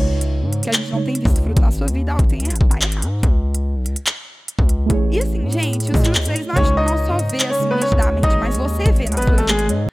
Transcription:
Already playing: 808-style bass C#2, synth keys C#3 G#3 D#4 C#5
0.21 closed hi-hat
0.42 808-style bass G#2
0.53 closed hi-hat
0.63 closed hi-hat
0.73 clap, closed hi-hat
0.92 synth keys C#3 G#3 D#4
0.96 synth keys C#5
1.15 closed hi-hat
1.25 808-style bass C#2, kick
1.36 closed hi-hat
1.46 808-style bass E2
1.57 808-style bass G#1, kick, closed hi-hat
1.88 808-style bass D#2, closed hi-hat
2.19 808-style bass G#1, kick, closed hi-hat
2.30 closed hi-hat
2.40 808-style bass D#2, closed hi-hat
2.45 closed hi-hat
2.50 808-style bass G#1, closed hi-hat
2.56 closed hi-hat
2.61 808-style bass G#1, kick
2.71 closed hi-hat
2.82 clap
2.92 closed hi-hat
3.02 808-style bass G#2, closed hi-hat
3.23 808-style bass C#2, kick, closed hi-hat
3.55 closed hi-hat
3.75 808-style bass B1
3.86 808-style bass C#2, closed hi-hat
3.96 closed hi-hat
4.07 clap, closed hi-hat
4.48 closed hi-hat
4.59 808-style bass C#2, kick
4.69 closed hi-hat
4.86 synth keys A3 E4
4.90 808-style bass A1, synth keys G#4 C#5, kick, closed hi-hat
5.21 closed hi-hat
5.42 808-style bass A2
5.52 closed hi-hat
5.63 closed hi-hat
5.73 closed hi-hat
5.80 closed hi-hat
5.87 closed hi-hat
5.92 808-style bass A2, synth keys A3 E4 G#4, kick
5.96 synth keys D#5
6.05 clap, closed hi-hat
6.15 808-style bass C#2, clap
6.25 808-style bass A2, closed hi-hat
6.36 closed hi-hat
6.53 808-style bass C#2, synth keys C#3 G#3, upright piano C#4 C#5, kick, closed hi-hat
6.58 synth keys D#4 C#5
6.77 upright piano D#4 D#5
6.88 closed hi-hat
7.09 808-style bass G#2
7.19 closed hi-hat
7.29 closed hi-hat
7.40 clap, closed hi-hat
7.50 upright piano C#4 C#5
7.59 synth keys C#3 G#3 D#4
7.63 synth keys C#5
7.71 upright piano B3 B4
7.82 upright piano C#4 C#5, closed hi-hat
7.92 808-style bass C#2, kick
8.02 closed hi-hat
8.13 808-style bass E2
8.19 808-style bass G#1, synth keys G#3 G#4, kick, closed hi-hat
8.24 upright piano D#4 D#5, synth keys C#5 D#5
8.45 upright piano C#4 C#5
8.55 808-style bass D#2, closed hi-hat
8.86 808-style bass G#1, kick, closed hi-hat
8.96 closed hi-hat
9.07 808-style bass D#2, closed hi-hat
9.12 closed hi-hat
9.17 808-style bass G#1, upright piano B3 B4, closed hi-hat
9.22 closed hi-hat
9.27 808-style bass G#1, kick
9.38 upright piano A3 A4, closed hi-hat
9.48 upright piano G#3 G#4, clap
9.59 closed hi-hat
9.67 808-style bass G#2, synth keys G#3 G#4 C#5, closed hi-hat
9.71 synth keys D#5

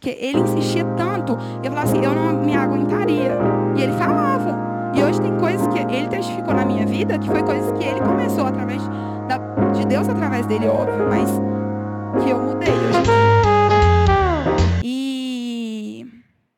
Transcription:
0.34 grand piano A#2 G#3 C4 D#4 G4
1.83 grand piano A#2 G#3
1.88 grand piano C4 D#4
1.94 grand piano G4
2.51 grand piano G#3 A#3 D4 F4
2.91 grand piano G#4
3.05 grand piano A#4
3.17 grand piano C5
3.30 grand piano D5
3.40 grand piano A#2 G#3 C4
3.44 grand piano D#4 G4
4.06 grand piano G#3 A#3 D4 F4
4.96 grand piano A#2 G#3 C4 D#4 G4
5.59 grand piano G#3 A#3 D4 F4
6.49 grand piano G#2 G#3 A#3 C#4 F4
6.54 grand piano F#4
7.28 grand piano A#3 C4 D#4 F#4 G#4
7.49 grand piano G#4
7.68 grand piano A#4
7.88 grand piano C5
8.00 grand piano G#2 G#3
8.05 grand piano A#3 C#4
8.09 grand piano F4 F#4
9.57 grand piano G#2 G#3 A#3 C#4
9.61 grand piano F4 F#4
10.62 grand piano C#5
10.75 grand piano C5
10.87 grand piano A#4
11.00 grand piano G#4
11.06 grand piano G#2 G#3
11.11 grand piano A#3 C#4
11.15 grand piano F4 F#4
12.13 grand piano A#3 C4 D#4 F#4 G#4
12.66 upright bass A#2, grand piano C4 F4 G4 G#4, ride
12.91 trumpet F4, snare
13.04 upright bass G#2, trumpet A#4, hi-hat pedal, ride
13.43 upright bass G2, trumpet G#4, ride
13.69 trumpet G#4, snare
13.81 upright bass F2, hi-hat pedal, ride
14.06 trumpet G4, kick, ride
14.19 upright bass D#2
14.46 grand piano F3 A#3 D#4 G4
14.58 upright bass F2, snare, hi-hat pedal, ride

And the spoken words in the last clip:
Porque ele insistia tanto. Eu falava assim, eu não me aguentaria. E ele falava. E hoje tem coisas que ele testificou na minha vida, que foi coisas que ele começou através de, de Deus através dele, óbvio, mas que eu mudei hoje em dia. E